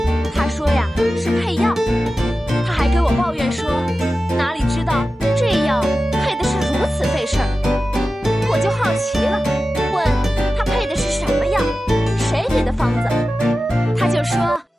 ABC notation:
X:1
M:3/4
L:1/8
Q:"Swing" 1/4=198
K:Bb
V:1 name="Clarinet"
z6 | z6 | z6 | z6 |
z6 | z6 | [K:D] z6 | z6 |
z6 | z6 | z6 | z6 |
z6 | z6 | [K:Bb] z f e _d =d e | f A d f g d |]
V:2 name="Steel-string acoustic guitar"
A B d2 c2 | B4- B A- | A B d2 c2 | B4- B A- |
A B A4- | A4 ^c2 | [K:D] d2 c2 A2 | B d3 c2 |
d2 B2 G2 | A c3 c2 | d2 c2 A2 | B d3 c2 |
d2 c2 B2 | A G4 z | [K:Bb] z6 | z6 |]
V:3 name="Steel-string acoustic guitar"
[E,G,B,DG] z [E,G,B,DG] z [E,G,B,DG] z | [F,B,EFB] z [F,B,EFB] z [F,B,EFB] z | [D,F,B,DA] z [D,F,B,DA] z [D,F,B,DA] z | [C,G,B,=EG] z [C,G,B,EG] z [C,G,B,EG] z |
[F,CEA] z [F,CEA] z [F,CEA] z | [D,F,B,DA] z [D,F,B,DA] z [=E,G,^C=EA] z | [K:D] [D,A,CFA] z [D,A,CFA] z [D,A,CFA] z | [D,F,A,DFB] z [D,F,A,DFB] z [D,F,A,DFB] z |
[D,F,B,DG] z [D,F,B,DG] z [D,F,B,DG] z | [E,A,CEA] z [E,A,CEA] z [E,A,CEA] z | [D,A,CFA] z [D,A,CFA] z [D,A,CFA] z | [D,F,B,DG] z [D,F,B,DG] z [D,F,B,DG] z |
[G,DEB] z [G,DEB] z [G,DEB] z | [E,G,CEA] z [E,G,CEA] z [=F,=C_EA] z | [K:Bb] [D,F,B,DA] z [D,F,B,DA] z [D,F,B,DA] z | [D,F,B,DG] z [D,F,B,DG] z [D,F,B,DG] z |]
V:4 name="Steel-string acoustic guitar"
[E,G,B,DG] z [E,G,B,DG] z [E,G,B,DG] z | [F,B,EFB] z [F,B,EFB] z [F,B,EFB] z | [D,F,B,DA] z [D,F,B,DA] z [D,F,B,DA] z | [C,G,B,=EG] z [C,G,B,EG] z [C,G,B,EG] z |
[F,CEA] z [F,CEA] z [F,CEA] z | [D,F,B,DA] z [D,F,B,DA] z [=E,G,^C=EA] z | [K:D] [D,F,A,CF] z [D,F,A,CF] z [D,F,A,CF] z | [D,F,B,FA] z [D,F,B,FA] z [D,F,B,FA] z |
[D,F,B,DG] z [D,F,B,DG] z [D,F,B,DG] z | [C,E,A,CA] z [C,E,A,CA] z [C,E,A,CA] z | [D,F,A,CF] z [D,F,A,CF] z [D,F,A,CF] z | [D,F,B,DG] z [D,F,B,DG] z [D,F,B,DG] z |
[G,DEB] z [G,DEB] z [G,DEB] z | [E,G,CEA] z [E,G,CEA] z [=F,=C_EA] z | [K:Bb] [D,F,B,DA] z [D,F,B,DA] z [D,F,B,DA] z | [D,F,B,DG] z [D,F,B,DG] z [D,F,B,DG] z |]
V:5 name="Upright bass" clef=bass
E,,2 D,,2 E,,2 | F,,6 | B,,,2 A,,,2 B,,,2 | C,,2 D,,2 =E,,2 |
F,,6 | B,,,4 A,,,2 | [K:D] D,,6 | D,,6 |
G,,,6 | A,,,6 | D,,6 | G,,,6 |
G,,,6 | A,,,4 =F,,,2 | [K:Bb] B,,,6 | B,,,6 |]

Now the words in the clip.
他说呀是配药，他还给我抱怨说哪里知道这药配的是如此费事儿，我就好奇了，问他配的是什么药，谁给的方子。他就说